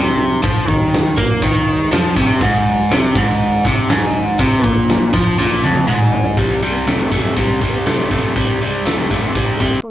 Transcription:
Already playing: fingered electric bass C2, overdriven electric guitar C3
0.20 open hi-hat
0.43 fingered electric bass F2, overdriven electric guitar F3, kick, open hi-hat
0.68 fingered electric bass D#2, overdriven electric guitar D#3, kick, open hi-hat
0.93 snare, open hi-hat
1.18 fingered electric bass A#2, overdriven electric guitar A#3, kick, open hi-hat
1.42 fingered electric bass D#2, overdriven electric guitar D#3, kick, open hi-hat
1.67 open hi-hat
1.91 fingered electric bass F2, overdriven electric guitar F3, snare, open hi-hat
2.17 fingered electric bass C2, overdriven electric guitar C3, kick, open hi-hat
2.41 fingered electric bass G#1, overdriven electric guitar G#2, kick, open hi-hat
2.66 open hi-hat
2.90 fingered electric bass C2, overdriven electric guitar C3, snare, open hi-hat
3.15 fingered electric bass G#1, overdriven electric guitar G#2, kick, open hi-hat
3.29 snare
3.40 open hi-hat
3.65 fingered electric bass C2, overdriven electric guitar C3, kick, open hi-hat
3.89 fingered electric bass G#1, overdriven electric guitar G#2, snare, open hi-hat
4.14 open hi-hat
4.39 fingered electric bass C2, overdriven electric guitar C3, kick, open hi-hat
4.64 fingered electric bass A#1, overdriven electric guitar A#2, kick, open hi-hat
4.89 snare, open hi-hat
5.14 fingered electric bass F2, overdriven electric guitar F3, kick, open hi-hat
5.38 fingered electric bass A#1, overdriven electric guitar A#2, snare
5.63 fingered electric bass F1, overdriven electric guitar F2, high tom
5.76 high tom
5.87 fingered electric bass G#1, overdriven electric guitar G#2, mid tom
6.13 floor tom
6.25 floor tom
6.37 fingered electric bass C2, overdriven electric guitar C3 G3, kick, open hi-hat
6.62 fingered electric bass C2, overdriven electric guitar C3 G3, open hi-hat
6.87 fingered electric bass C2, overdriven electric guitar C3 A3, snare, open hi-hat
7.12 overdriven electric guitar C3 A3, kick, open hi-hat
7.26 snare
7.37 fingered electric bass C2, overdriven electric guitar C3 G3, kick, open hi-hat
7.61 overdriven electric guitar C3 G3, kick, open hi-hat
7.86 fingered electric bass C3, overdriven electric guitar C3 A3, snare, open hi-hat
8.11 fingered electric bass C2, overdriven electric guitar C3 A3, kick, open hi-hat
8.36 fingered electric bass C2, overdriven electric guitar C3 G3, kick, open hi-hat
8.61 fingered electric bass C2, overdriven electric guitar C3 G3, open hi-hat
8.85 fingered electric bass C2, overdriven electric guitar C3 A3, snare, open hi-hat
9.10 overdriven electric guitar C3 A3, kick, open hi-hat
9.35 fingered electric bass C2, overdriven electric guitar C3 G3, kick, open hi-hat
9.60 overdriven electric guitar C3 G3, kick, open hi-hat

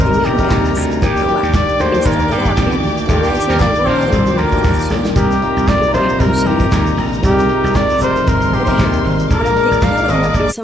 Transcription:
Already playing: tine electric piano C3 G3 D#4 A4 A#4, string section C3 G3 A#3 D#4, violin section A#4 A#5
0.00 slap bass G1, flugelhorn A#4
0.13 closed hi-hat, shaker
0.25 slap bass A#1, flugelhorn G4, closed hi-hat
0.38 tine electric piano C3 G3 D#4 A#4, kick, closed hi-hat, shaker
0.50 slap bass D#2, kick, snare, clap, shaker
0.65 closed hi-hat, shaker
0.77 slap bass D2, open hi-hat
0.91 closed hi-hat, shaker
1.02 slap bass D#2, tine electric piano D#3 A#3 D4 G4, string section D#3 D4 G4, flugelhorn G4, violin section D5 D6, kick, closed hi-hat, shaker
1.17 snare, closed hi-hat, shaker
1.28 tine electric piano D#3 A#3 D4 G4, closed hi-hat
1.43 slap bass D#2, closed hi-hat, shaker
1.53 flugelhorn D5, kick, snare, clap, shaker
1.68 closed hi-hat, shaker
1.79 slap bass D2, tine electric piano D#3 A#3 D4 G4, flugelhorn C5, closed hi-hat, shaker
1.94 closed hi-hat, shaker
2.05 slap bass D#2, flugelhorn A#4, kick, closed hi-hat, shaker
2.19 closed hi-hat, shaker
2.31 slap bass G2, flugelhorn G4, closed hi-hat
2.45 kick, closed hi-hat, shaker
2.56 slap bass F2, kick, snare, clap, shaker
2.71 closed hi-hat, shaker
2.83 slap bass D2, open hi-hat
2.97 closed hi-hat, shaker
3.08 slap bass D#2, tine electric piano D#3 A#3 D4 F4, flugelhorn G4, kick, closed hi-hat, shaker
3.23 snare, closed hi-hat, shaker
3.35 closed hi-hat, shaker
3.49 slap bass D#2, horn section A#3 D#4 G4 A#4, closed hi-hat, shaker
3.59 flugelhorn D5, kick, snare, clap, shaker
3.75 closed hi-hat, shaker
3.86 slap bass A#1, tine electric piano D#3 A#3 D4 F4, horn section A#3 D#4 G4 A#4, flugelhorn C5, open hi-hat
4.01 closed hi-hat, shaker
4.12 slap bass C2, kick, closed hi-hat, shaker
4.26 closed hi-hat, shaker
4.38 slap bass D2, flugelhorn A#4, closed hi-hat
4.52 tine electric piano D#3 A#3 D4 G4, kick, closed hi-hat, shaker
4.63 slap bass D#2, kick, snare, shaker
4.79 shaker
4.89 slap bass A#1, snare, shaker
5.05 snare, shaker
5.15 slap bass C2, tine electric piano C3 G3 D#4 A#4, string section C3 G3 D#4, flugelhorn G4, violin section A#4 A#5, kick, closed hi-hat, shaker
5.31 snare, shaker
5.41 tine electric piano C3 G3 D#4 F4, closed hi-hat
5.57 slap bass C2, closed hi-hat, shaker
5.67 flugelhorn D5, kick, snare, clap, shaker
5.83 shaker
5.93 slap bass A#1, tine electric piano C3 G3 D#4 F4, flugelhorn C5, closed hi-hat, shaker
6.09 closed hi-hat, shaker
6.20 slap bass C2, flugelhorn A#4, kick, closed hi-hat, shaker
6.35 shaker
6.46 slap bass G2, flugelhorn G4, closed hi-hat
6.59 kick, closed hi-hat, shaker
6.71 slap bass D#2, kick, snare, clap, shaker
6.86 closed hi-hat, shaker
6.97 slap bass A#1, open hi-hat
7.12 closed hi-hat, shaker
7.23 slap bass C2, tine electric piano C3 G3 D#4 G#4, flugelhorn G4, kick, closed hi-hat, shaker
7.31 tine electric piano A#4
7.38 snare, closed hi-hat, shaker
7.49 closed hi-hat
7.64 slap bass C2, closed hi-hat, shaker
7.74 flugelhorn D5, kick, snare, clap, shaker
7.90 closed hi-hat, shaker
8.01 slap bass F1, tine electric piano C3 G3 D#4 A#4, flugelhorn C5, closed hi-hat, shaker
8.16 closed hi-hat, shaker
8.27 slap bass G1, flugelhorn A#4, violin section C5 C6, kick, closed hi-hat, shaker
8.41 closed hi-hat, shaker
8.53 slap bass A#1, flugelhorn G4, closed hi-hat
8.66 tine electric piano C3 G3 D#4 A#4, kick, closed hi-hat, shaker
8.78 slap bass D#2, kick, snare, clap, shaker
8.93 closed hi-hat, shaker
9.05 slap bass G#1, open hi-hat
9.19 closed hi-hat, shaker
9.30 slap bass A#1, tine electric piano A#2 G#3 D4 A#4, string section G#3 A#3 D4, flugelhorn A#4, violin section D5 D6, kick, closed hi-hat, shaker
9.45 snare, closed hi-hat, shaker
9.55 tine electric piano A#2 G#3 D4 A#4, closed hi-hat
9.71 slap bass A#1, closed hi-hat, shaker
9.81 flugelhorn F5, kick, snare, clap, shaker
9.97 closed hi-hat, shaker
10.08 slap bass G#1, tine electric piano A#2 G#3 D4 G#4, flugelhorn D#5, closed hi-hat, shaker
10.15 tine electric piano A#4
10.23 closed hi-hat, shaker
10.28 flugelhorn D#5
10.34 slap bass A#1, flugelhorn D5, kick, closed hi-hat, shaker
10.49 shaker

